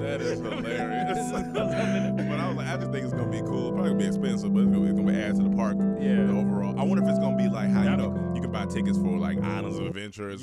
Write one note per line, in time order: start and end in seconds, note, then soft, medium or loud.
0.00 1.58 A1 soft
0.00 0.31 B3 soft
0.00 3.77 A4 medium
0.00 1.59 B4 medium
0.32 1.18 B3 soft
0.79 1.45 C4 soft
0.79 2.11 F#5 medium
1.19 1.60 B3 soft
1.57 3.15 C2 soft
1.57 5.47 E5 medium
1.97 2.71 A3 soft
2.34 2.99 B3 soft
2.72 3.85 A3 soft
2.72 3.14 D5 medium
3.12 6.22 A1 medium
3.12 7.02 C5 medium
3.48 4.25 G3 soft
3.48 4.15 B4 medium
3.86 4.54 A3 soft
3.86 5.78 A4 medium
4.26 5.02 G3 soft
4.65 6.21 E2 soft
5.04 5.78 G3 soft
5.42 6.06 A3 soft
5.79 6.57 G3 soft
5.79 6.21 A4 medium
6.17 7.79 C2 medium
6.17 7.79 G4 medium
6.58 7.37 G3 soft
7.01 7.65 A3 soft
7.01 9.92 E5 medium
7.38 7.79 G3 soft
7.75 9.40 F2 medium
7.75 8.43 D5 medium
8.15 8.93 F3 soft
8.15 9.92 C5 medium
8.54 9.24 G3 soft
8.54 9.35 B4 medium
8.94 9.40 F3 soft
9.35 9.92 A1 soft
9.35 9.92 B4 medium
9.78 9.92 C3 soft